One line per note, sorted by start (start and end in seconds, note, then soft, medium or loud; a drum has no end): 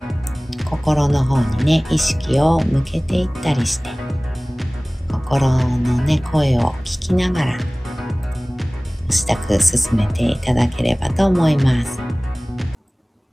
0.00 0.20 G#3 medium
0.00 0.20 B3 medium
0.00 0.20 C#4 medium
0.00 0.20 D#4 medium
0.00 0.20 B4 medium
0.10 0.29 B1 medium
0.10 kick loud
0.10 closed hi-hat medium
0.23 0.34 G#3 medium
0.23 0.34 B3 medium
0.23 0.34 C#4 medium
0.23 0.34 D#4 medium
0.23 0.34 F#4 medium
0.23 closed hi-hat medium
0.35 0.45 B2 medium
0.35 open hi-hat medium
0.49 0.57 B2 medium
0.60 0.70 B1 medium
0.60 kick loud
0.60 clap loud
0.60 closed hi-hat medium
0.73 0.80 G#3 medium
0.73 0.80 B3 medium
0.73 0.80 C#4 medium
0.73 0.80 D#4 medium
0.73 0.80 F#4 medium
0.73 closed hi-hat medium
0.85 0.95 E1 loud
0.85 open hi-hat loud
0.99 1.07 E1 medium
0.99 closed hi-hat soft
1.09 1.20 E2 medium
1.09 1.32 G#3 medium
1.09 1.32 B3 medium
1.09 1.32 D#4 medium
1.09 1.32 E4 medium
1.09 1.32 F#4 medium
1.09 kick loud
1.09 closed hi-hat medium
1.24 closed hi-hat soft
1.35 1.45 E1 medium
1.35 1.82 G#3 medium
1.35 1.82 B3 medium
1.35 1.82 D#4 medium
1.35 1.82 E4 medium
1.35 1.83 F#4 medium
1.35 open hi-hat loud
1.49 1.57 E1 medium
1.49 closed hi-hat soft
1.60 1.70 E2 medium
1.60 kick loud
1.60 clap loud
1.60 closed hi-hat medium
1.74 closed hi-hat soft
1.84 1.95 E1 medium
1.84 1.92 G#3 medium
1.84 1.92 B3 medium
1.84 1.93 D#4 medium
1.84 1.93 E4 medium
1.84 1.93 F#4 medium
1.84 open hi-hat loud
1.98 2.07 E1 medium
1.98 2.20 G#3 medium
1.98 2.20 B3 medium
1.98 2.20 D#4 medium
1.98 2.20 E4 medium
1.98 2.20 B4 medium
2.10 2.29 E2 medium
2.10 kick loud
2.10 closed hi-hat medium
2.23 2.34 G#3 medium
2.23 2.34 B3 medium
2.23 2.34 D#4 medium
2.23 2.34 E4 medium
2.23 2.34 F#4 medium
2.23 closed hi-hat medium
2.35 2.45 E1 medium
2.35 open hi-hat loud
2.49 2.57 E1 medium
2.60 2.70 E2 medium
2.60 kick loud
2.60 clap loud
2.60 closed hi-hat medium
2.73 2.80 G#3 medium
2.73 2.80 B3 medium
2.73 2.80 D#4 medium
2.73 2.80 E4 medium
2.73 2.80 F#4 medium
2.73 closed hi-hat medium
2.85 2.95 E1 loud
2.85 open hi-hat loud
2.99 3.07 E1 medium
2.99 closed hi-hat soft
3.10 3.20 B1 loud
3.10 3.32 G#3 medium
3.10 3.32 B3 medium
3.10 3.32 C#4 medium
3.10 3.32 D#4 medium
3.10 3.33 F#4 loud
3.10 kick loud
3.10 closed hi-hat medium
3.24 closed hi-hat soft
3.35 3.45 B2 medium
3.35 3.82 G#3 medium
3.35 3.82 B3 medium
3.35 3.82 C#4 medium
3.35 3.83 D#4 medium
3.35 3.83 F#4 medium
3.35 open hi-hat loud
3.49 3.57 B2 medium
3.49 closed hi-hat soft
3.60 3.70 B1 medium
3.60 kick loud
3.60 clap loud
3.60 closed hi-hat medium
3.74 closed hi-hat soft
3.85 3.95 B2 medium
3.85 3.92 G#3 medium
3.85 3.92 B3 medium
3.85 3.93 C#4 medium
3.85 3.93 D#4 medium
3.85 3.93 F#4 medium
3.85 open hi-hat loud
3.98 4.07 B2 loud
3.98 4.20 G#3 medium
3.98 4.20 B3 medium
3.98 4.20 C#4 medium
3.98 4.20 D#4 medium
3.98 4.21 B4 medium
4.10 4.29 B1 medium
4.10 kick loud
4.10 closed hi-hat medium
4.23 4.34 G#3 medium
4.23 4.34 B3 medium
4.23 4.34 C#4 medium
4.23 4.34 D#4 medium
4.23 4.34 F#4 medium
4.23 closed hi-hat soft
4.35 4.45 B2 medium
4.35 open hi-hat loud
4.49 4.57 B2 medium
4.60 4.70 B1 medium
4.60 kick loud
4.60 clap loud
4.60 closed hi-hat medium
4.73 4.80 G#3 medium
4.73 4.80 B3 medium
4.73 4.80 C#4 medium
4.73 4.80 D#4 medium
4.73 4.80 F#4 medium
4.73 closed hi-hat soft
4.85 4.95 E1 loud
4.85 open hi-hat loud
4.99 5.07 E1 medium
4.99 closed hi-hat soft
5.10 5.20 E2 medium
5.10 5.32 G#3 medium
5.10 5.32 B3 medium
5.10 5.32 D#4 medium
5.10 5.32 E4 medium
5.10 5.32 F#4 medium
5.10 kick loud
5.10 closed hi-hat medium
5.24 closed hi-hat soft
5.34 5.45 E1 medium
5.34 5.82 G#3 medium
5.34 5.82 B3 medium
5.34 5.82 D#4 medium
5.34 5.82 E4 medium
5.34 5.82 F#4 medium
5.34 open hi-hat loud
5.49 5.57 E1 medium
5.49 closed hi-hat soft
5.60 5.70 E2 medium
5.60 kick loud
5.60 clap loud
5.60 closed hi-hat medium
5.74 closed hi-hat soft
5.84 5.95 E1 medium
5.84 5.92 G#3 medium
5.84 5.92 B3 medium
5.84 5.92 D#4 medium
5.84 5.93 E4 medium
5.84 5.93 F#4 medium
5.84 open hi-hat loud
5.98 6.07 E1 medium
5.98 6.20 G#3 medium
5.98 6.20 B3 medium
5.98 6.20 D#4 medium
5.98 6.20 E4 medium
5.98 6.20 B4 medium
6.10 6.29 E2 medium
6.10 kick loud
6.10 closed hi-hat medium
6.23 6.33 G#3 medium
6.23 6.33 B3 medium
6.23 6.34 D#4 medium
6.23 6.34 E4 medium
6.23 6.34 F#4 medium
6.23 closed hi-hat medium
6.35 6.45 E1 medium
6.35 open hi-hat loud
6.49 6.57 E1 medium
6.60 6.70 E2 medium
6.60 kick loud
6.60 clap loud
6.60 open hi-hat medium
6.73 6.80 G#3 medium
6.73 6.80 B3 medium
6.73 6.80 D#4 medium
6.73 6.80 E4 medium
6.73 6.80 F#4 medium
6.73 closed hi-hat soft
6.85 6.95 E1 medium
6.85 open hi-hat loud
6.98 7.07 E1 medium
6.98 closed hi-hat soft
7.09 7.20 B1 medium
7.09 7.32 G#3 medium
7.09 7.32 B3 medium
7.09 7.32 C#4 medium
7.09 7.32 D#4 medium
7.09 7.32 F#4 medium
7.09 kick loud
7.09 closed hi-hat medium
7.24 closed hi-hat soft
7.34 7.45 B2 medium
7.34 7.82 G#3 medium
7.34 7.82 B3 medium
7.34 7.82 C#4 medium
7.34 7.82 D#4 medium
7.34 7.82 F#4 medium
7.34 open hi-hat loud
7.48 7.57 B2 medium
7.48 closed hi-hat soft
7.60 7.70 B1 medium
7.60 kick loud
7.60 clap loud
7.60 closed hi-hat medium
7.74 closed hi-hat soft
7.84 7.95 B2 medium
7.84 7.92 G#3 medium
7.84 7.92 B3 medium
7.84 7.92 C#4 medium
7.84 7.93 D#4 medium
7.84 7.93 F#4 medium
7.84 open hi-hat loud
7.98 8.07 B2 medium
7.98 8.20 G#3 medium
7.98 8.20 B3 medium
7.98 8.20 C#4 medium
7.98 8.20 D#4 medium
7.98 8.20 B4 medium
8.10 8.29 B1 medium
8.10 kick loud
8.10 closed hi-hat medium
8.22 8.33 G#3 medium
8.22 8.33 B3 medium
8.22 8.34 C#4 medium
8.22 8.34 D#4 medium
8.22 8.34 F#4 medium
8.22 closed hi-hat soft
8.35 8.45 B2 medium
8.35 open hi-hat loud
8.49 8.57 B2 medium
8.60 8.70 B1 medium
8.60 kick loud
8.60 clap loud
8.60 closed hi-hat medium
8.73 8.80 G#3 medium
8.73 8.80 B3 medium
8.73 8.80 C#4 medium
8.73 8.80 D#4 medium
8.73 8.80 F#4 medium
8.73 closed hi-hat soft
8.85 8.95 E1 loud
8.85 open hi-hat loud
8.99 9.07 E1 medium
8.99 closed hi-hat soft
9.09 9.20 E2 medium
9.09 9.32 G#3 medium
9.09 9.32 B3 medium
9.09 9.32 D#4 medium
9.09 9.32 E4 medium
9.09 9.32 F#4 medium
9.09 kick loud
9.09 closed hi-hat medium
9.24 closed hi-hat soft
9.34 9.45 E1 medium
9.34 9.82 G#3 medium
9.34 9.82 B3 medium
9.34 9.82 D#4 medium
9.34 9.82 E4 medium
9.34 9.82 F#4 medium
9.34 open hi-hat loud
9.48 9.57 E1 medium
9.48 closed hi-hat soft
9.60 9.70 E2 medium
9.60 kick loud
9.60 clap loud
9.60 closed hi-hat medium
9.74 closed hi-hat medium
9.84 9.95 E1 medium
9.84 9.92 G#3 medium
9.84 9.92 B3 medium
9.84 9.92 D#4 medium
9.84 9.93 E4 medium
9.84 9.93 F#4 medium
9.84 open hi-hat loud
9.98 10.07 E1 loud
9.98 10.20 G#3 medium
9.98 10.20 B3 medium
9.98 10.20 D#4 medium
9.98 10.20 E4 medium
9.98 10.20 B4 medium
10.10 10.29 E2 medium
10.10 kick loud
10.10 closed hi-hat medium
10.23 10.33 G#3 medium
10.23 10.33 B3 medium
10.23 10.34 D#4 medium
10.23 10.34 E4 medium
10.23 10.34 F#4 medium
10.23 closed hi-hat medium
10.35 10.45 E1 medium
10.35 open hi-hat loud
10.48 10.57 E1 medium
10.60 10.70 E2 loud
10.60 kick loud
10.60 clap loud
10.60 closed hi-hat medium
10.73 10.80 G#3 medium
10.73 10.80 B3 medium
10.73 10.80 D#4 medium
10.73 10.80 E4 medium
10.73 10.80 F#4 medium
10.73 closed hi-hat soft
10.85 10.95 E1 loud
10.85 open hi-hat loud
10.98 11.07 E1 medium
10.98 closed hi-hat soft
11.09 11.20 B1 loud
11.09 11.32 G#3 medium
11.09 11.32 B3 medium
11.09 11.32 C#4 medium
11.09 11.32 D#4 medium
11.09 11.32 F#4 loud
11.09 kick loud
11.09 closed hi-hat medium
11.24 closed hi-hat medium
11.34 11.45 B2 medium
11.34 11.82 G#3 medium
11.34 11.82 B3 medium
11.34 11.82 C#4 medium
11.34 11.82 D#4 medium
11.34 11.82 F#4 medium
11.34 open hi-hat loud
11.48 11.57 B2 medium
11.48 closed hi-hat soft
11.60 11.70 B1 loud
11.60 kick loud
11.60 clap loud
11.60 closed hi-hat medium
11.74 closed hi-hat medium
11.85 11.95 B2 medium
11.85 11.92 G#3 medium
11.85 11.93 B3 medium
11.85 11.93 C#4 medium
11.85 11.93 D#4 medium
11.85 11.93 F#4 medium
11.85 open hi-hat loud
11.98 12.07 B2 medium
11.98 12.20 G#3 medium
11.98 12.20 B3 medium
11.98 12.20 C#4 medium
11.98 12.20 D#4 medium
11.98 12.20 B4 medium
12.10 12.29 B1 medium
12.10 kick loud
12.10 closed hi-hat medium
12.23 12.33 G#3 medium
12.23 12.34 B3 medium
12.23 12.34 C#4 medium
12.23 12.34 D#4 medium
12.23 12.34 F#4 medium
12.23 closed hi-hat medium
12.35 12.45 B2 medium
12.35 open hi-hat medium
12.48 12.57 B2 medium
12.60 12.70 B1 medium
12.60 kick loud
12.60 clap loud
12.60 closed hi-hat medium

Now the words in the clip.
心の方にね、意識を向けていったりして、心のね、声を聞きながら、お支度進めていただければと思います。